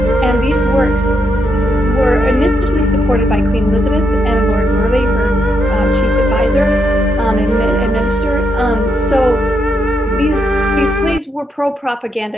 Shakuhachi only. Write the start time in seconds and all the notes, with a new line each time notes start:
0.04 A#4
0.50 A#4
1.44 A4
3.71 A4
4.67 A#4
5.61 C5
6.54 D5
7.48 A#4
7.95 A#4
8.87 A4
10.31 G4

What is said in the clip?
and these works were initially supported by Queen Elizabeth and Lord Burleigh, her uh, chief advisor um, and, mi- and minister. Um, so these these plays were pro propaganda.